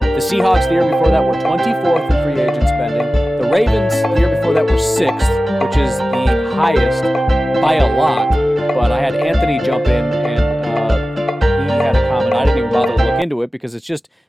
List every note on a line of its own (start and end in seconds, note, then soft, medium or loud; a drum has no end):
0.00 0.51 G2 medium
0.00 0.27 D4 medium
0.00 0.28 G4 medium
0.00 0.28 A#4 medium
0.00 0.27 A#4 medium
0.00 0.28 D5 medium
0.00 0.28 G5 medium
0.00 0.29 A#5 medium
0.00 bombo low medium
0.15 bombo rim soft
0.29 0.54 A#3 soft
0.29 0.42 A#4 medium
0.29 0.57 A#4 medium
0.29 0.42 D5 medium
0.29 0.42 G5 soft
0.29 0.40 A#5 medium
0.40 0.55 A#4 soft
0.40 0.55 D5 soft
0.40 0.55 A#5 soft
0.40 bombo rim medium
0.53 2.07 C3 medium
0.53 0.79 E4 medium
0.53 0.81 G4 medium
0.53 0.80 C5 medium
0.53 1.33 C5 medium
0.53 0.79 E5 medium
0.53 0.80 G5 medium
0.53 bombo low medium
0.80 0.93 E4 medium
0.80 1.07 E4 soft
0.80 0.92 C5 medium
0.80 0.93 E5 medium
0.80 0.91 G5 medium
0.92 1.03 E4 soft
0.92 1.04 C5 soft
0.92 1.04 G5 soft
0.92 bombo rim soft
1.03 1.31 E4 medium
1.03 1.31 G4 medium
1.03 1.32 C5 medium
1.03 1.31 E5 medium
1.03 1.32 G5 medium
1.03 bombo low medium
1.08 1.33 G3 soft
1.33 1.58 E4 soft
1.33 1.46 E4 medium
1.33 1.45 C5 medium
1.33 1.46 E5 medium
1.33 1.45 G5 medium
1.45 1.57 E4 soft
1.45 1.57 C5 soft
1.45 1.58 G5 medium
1.45 bombo rim medium
1.58 1.83 E4 medium
1.58 1.84 G4 medium
1.58 1.84 C5 medium
1.58 1.83 E5 medium
1.58 1.85 G5 medium
1.71 bombo rim soft
1.84 2.10 E4 soft
1.84 1.97 E4 medium
1.84 1.96 C5 medium
1.84 1.97 E5 medium
1.84 1.96 G5 medium
1.96 2.10 E4 soft
1.96 2.10 C5 soft
1.96 2.10 G5 soft
1.96 bombo rim medium
2.09 3.63 D3 medium
2.09 2.35 A4 medium
2.09 2.37 D5 medium
2.09 2.35 D5 medium
2.09 2.36 F5 medium
2.09 bombo low medium
2.36 2.61 F4 soft
2.36 2.49 A4 medium
2.36 2.65 D5 medium
2.36 2.49 D5 medium
2.36 2.48 F5 medium
2.49 2.60 D5 soft
2.49 2.60 F5 soft
2.49 bombo rim medium
2.60 2.88 A3 soft
2.60 2.87 A4 medium
2.60 2.88 D5 medium
2.60 2.88 F5 medium
2.60 2.92 F5 medium
2.60 bombo low medium
2.88 3.14 F4 soft
2.88 3.01 A4 medium
2.88 3.02 D5 medium
2.88 3.41 D5 medium
2.88 3.01 F5 medium
3.00 3.16 D5 soft
3.00 3.15 F5 soft
3.00 bombo rim soft
3.14 3.39 A4 medium
3.14 3.41 A4 medium
3.14 3.41 D5 medium
3.14 3.41 F5 medium
3.14 bombo low medium
3.27 bombo rim soft
3.41 3.66 F4 soft
3.41 3.54 A4 soft
3.41 3.55 D5 medium
3.41 3.66 D5 medium
3.41 3.54 F5 medium
3.53 3.67 D5 soft
3.53 3.67 F5 medium
3.53 bombo rim medium
3.66 5.18 A2 medium
3.66 3.90 E4 medium
3.66 3.91 A4 medium
3.66 3.93 C#5 medium
3.66 4.10 C#5 medium
3.66 3.90 E5 medium
3.66 3.91 A5 medium
3.66 bombo low medium
3.91 4.18 C#4 soft
3.91 4.04 E4 medium
3.91 4.03 A4 medium
3.91 4.04 E5 medium
3.91 4.03 A5 medium
4.04 4.15 E4 soft
4.04 4.15 A4 soft
4.04 4.15 A5 soft
4.04 bombo rim medium
4.09 4.23 C5 medium
4.15 4.43 E3 soft
4.15 4.41 E4 medium
4.15 4.43 A4 medium
4.15 4.43 C#5 medium
4.15 4.41 E5 medium
4.15 4.43 A5 medium
4.15 bombo low medium
4.22 4.46 C#5 medium
4.42 4.69 C#4 soft
4.42 4.56 E4 medium
4.42 4.55 A4 medium
4.42 4.56 E5 soft
4.42 4.54 A5 medium
4.47 5.00 A4 medium
4.55 4.67 E4 soft
4.55 4.67 A4 soft
4.55 4.68 A5 soft
4.55 bombo rim medium
4.68 4.95 E4 medium
4.68 4.96 E4 medium
4.68 4.95 A4 medium
4.68 4.95 C#5 medium
4.68 4.95 E5 medium
4.68 4.95 A5 medium
4.68 bombo low medium
4.96 5.22 C#4 soft
4.96 5.07 E4 medium
4.96 5.06 A4 medium
4.96 5.09 E5 soft
4.96 5.06 A5 medium
5.07 5.20 E4 soft
5.07 5.20 A4 soft
5.07 5.21 A5 soft
5.07 bombo rim medium
5.19 6.74 G2 medium
5.19 5.46 G4 medium
5.19 5.46 A#4 medium
5.19 5.46 D5 medium
5.19 5.45 G5 medium
5.19 5.47 A#5 medium
5.19 bombo low medium
5.27 5.53 A#4 medium
5.47 5.73 G3 soft
5.47 5.60 A#4 soft
5.47 5.60 D5 medium
5.47 5.60 G5 medium
5.47 5.59 A#5 medium
5.52 5.76 D5 medium
5.60 5.72 A#4 soft
5.60 5.72 D5 soft
5.60 5.72 A#5 soft
5.60 bombo rim medium
5.72 5.99 D3 soft
5.72 5.99 G4 medium
5.72 5.99 A#4 medium
5.72 5.99 D5 medium
5.72 5.98 G5 medium
5.72 5.99 A#5 medium
5.72 bombo low medium
5.77 6.30 C5 medium
5.99 6.25 G3 soft
5.99 6.13 A#4 soft
5.99 6.13 D5 medium
5.99 6.12 G5 soft
5.99 6.12 A#5 medium
6.13 6.25 A#4 soft
6.13 6.26 D5 soft
6.13 6.26 A#5 medium
6.13 bombo rim medium
6.25 6.51 A#3 soft
6.25 6.52 G4 medium
6.25 6.49 A#4 medium
6.25 6.53 A#4 medium
6.25 6.50 D5 medium
6.25 6.49 G5 medium
6.25 6.50 A#5 medium
6.25 bombo low medium
6.39 bombo rim soft
6.50 6.77 G3 medium
6.50 6.64 A#4 soft
6.50 6.64 D5 medium
6.50 6.64 G5 medium
6.50 6.63 A#5 soft
6.55 6.77 A#4 medium
6.63 6.76 A#4 soft
6.63 6.76 D5 soft
6.63 6.77 A#5 soft
6.63 bombo rim medium
6.75 8.29 C3 medium
6.75 7.03 E4 medium
6.75 7.02 G4 medium
6.75 7.03 C5 medium
6.75 7.01 E5 medium
6.75 7.03 G5 medium
6.75 bombo low medium
6.80 7.52 C5 medium
7.02 7.28 E4 soft
7.02 7.16 E4 medium
7.02 7.16 C5 medium
7.02 7.16 E5 medium
7.02 7.15 G5 medium
7.15 7.28 E4 soft
7.15 7.28 C5 soft
7.15 7.29 G5 soft
7.15 bombo rim medium
7.28 7.54 G3 soft
7.28 7.54 E4 medium
7.28 7.55 G4 medium
7.28 7.54 C5 medium
7.28 7.53 E5 medium
7.28 7.55 G5 medium
7.28 bombo low medium
7.54 7.79 E4 soft
7.54 7.68 E4 medium
7.54 7.68 C5 medium
7.54 7.67 E5 medium
7.54 7.67 G5 medium
7.66 7.78 E4 soft
7.66 7.79 C5 soft
7.66 7.79 G5 medium
7.66 bombo rim medium
7.79 8.06 E4 medium
7.79 8.06 G4 medium
7.79 8.05 G4 medium
7.79 8.06 C5 medium
7.79 8.05 E5 medium
7.79 8.06 G5 medium
7.79 bombo low medium
7.92 bombo rim soft
8.06 8.32 E4 medium
8.06 8.19 E4 medium
8.06 8.18 C5 medium
8.06 8.19 E5 medium
8.06 8.18 G5 medium
8.17 8.31 E4 soft
8.17 8.32 C5 soft
8.17 8.32 G5 medium
8.17 bombo rim medium
8.30 9.83 D3 medium
8.30 8.55 A4 medium
8.30 8.57 A4 medium
8.30 8.56 D5 medium
8.30 8.57 F5 medium
8.30 bombo low medium
8.56 8.84 F4 soft
8.56 8.70 A4 medium
8.56 8.71 D5 medium
8.56 8.69 F5 medium
8.60 8.87 D5 medium
8.69 8.84 D5 soft
8.69 8.84 F5 soft
8.69 bombo rim medium
8.82 9.09 A3 soft
8.82 9.07 A4 medium
8.82 9.11 C5 medium
8.82 9.09 D5 medium
8.82 9.09 F5 medium
8.82 bombo low medium
9.09 9.35 F4 medium
9.09 9.22 A4 soft
9.09 9.21 D5 medium
9.09 9.35 D5 medium
9.09 9.20 F5 medium
9.21 9.32 D5 soft
9.21 9.32 F5 soft
9.21 bombo rim medium
9.33 9.61 A3 medium
9.33 9.57 A4 medium
9.33 9.58 D5 medium
9.33 9.58 F5 medium
9.33 9.63 F5 loud
9.33 bombo low medium
9.47 bombo rim soft
9.58 9.87 F4 soft
9.58 9.73 A4 medium
9.58 9.87 C5 medium
9.58 9.72 D5 medium
9.58 9.70 F5 medium
9.71 9.84 D5 soft
9.71 9.85 F5 medium
9.71 bombo rim medium
9.85 11.39 D3 medium
9.85 10.10 A4 medium
9.85 10.11 D5 medium
9.85 10.87 D5 medium
9.85 10.11 F5 medium
9.85 bombo low medium
10.11 10.39 F4 soft
10.11 10.25 A4 medium
10.11 10.24 D5 medium
10.11 10.22 F5 medium
10.24 10.36 D5 soft
10.24 10.37 F5 soft
10.24 bombo rim soft
10.36 10.65 A3 soft
10.36 10.62 A4 medium
10.36 10.62 D5 medium
10.36 10.63 F5 medium
10.36 bombo low medium
10.51 bombo rim soft
10.63 10.91 F4 medium
10.63 10.77 A4 medium
10.63 10.76 D5 medium
10.63 10.75 F5 medium
10.63 bombo rim soft
10.76 10.89 D5 soft
10.76 10.89 F5 soft
10.76 bombo rim soft
10.89 11.15 A4 medium
10.89 11.17 A4 medium
10.89 11.15 D5 medium
10.89 11.16 F5 medium
10.89 bombo low medium
11.03 bombo rim soft
11.16 11.42 F4 soft
11.16 11.30 A4 medium
11.16 11.28 D5 medium
11.16 11.41 D5 medium
11.16 11.27 F5 medium
11.28 11.41 D5 soft
11.28 11.41 F5 medium
11.28 bombo rim medium
11.41 12.94 G2 medium
11.41 11.68 G4 medium
11.41 11.67 A#4 medium
11.41 11.68 A#4 medium
11.41 11.67 D5 medium
11.41 11.67 G5 medium
11.41 11.68 A#5 medium
11.41 bombo low medium
11.66 11.94 A#3 medium
11.66 11.81 A#4 medium
11.66 11.93 D5 medium
11.66 11.81 D5 medium
11.66 11.81 G5 medium
11.66 11.80 A#5 medium
11.80 11.93 A#4 soft
11.80 11.93 D5 soft
11.80 11.94 A#5 soft
11.80 bombo rim medium
11.92 12.20 D3 soft
11.92 12.20 G4 medium
11.92 12.19 A#4 medium
11.92 12.44 C5 medium
11.92 12.20 D5 medium
11.92 12.19 G5 medium
11.92 12.20 A#5 medium
11.92 bombo low medium
12.20 12.45 A#3 medium
12.20 12.33 A#4 medium
12.20 12.34 D5 medium
12.20 12.33 G5 soft
12.20 12.34 A#5 medium
12.32 12.47 D5 soft
12.32 12.46 A#5 soft
12.32 bombo rim medium
12.36 12.46 A#4 soft
12.43 12.71 D4 medium
12.43 12.68 A#4 medium
12.43 bombo low medium
12.47 12.72 G4 medium
12.47 12.72 A#4 medium
12.47 12.73 D5 medium
12.47 12.72 G5 medium
12.47 12.72 A#5 medium
12.58 bombo rim soft
12.69 12.97 A#3 medium
12.69 12.87 A#4 medium
12.73 12.86 A#4 medium
12.73 12.86 D5 medium
12.73 12.85 G5 medium
12.73 12.85 A#5 medium
12.84 12.98 A#4 soft
12.84 12.99 D5 soft
12.84 12.98 A#5 soft
12.84 bombo rim medium
12.90 12.96 D5 medium
12.95 13.22 C3 medium
12.95 13.22 E4 medium
12.95 13.22 G4 medium
12.95 13.22 C5 medium
12.95 13.22 E5 medium
12.95 bombo low medium
12.99 13.22 G5 medium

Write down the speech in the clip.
The Seahawks the year before that were 24th in free agent spending. The Ravens the year before that were 6th, which is the highest by a lot. But I had Anthony jump in and uh, he had a comment. I didn't even bother to look into it because it's just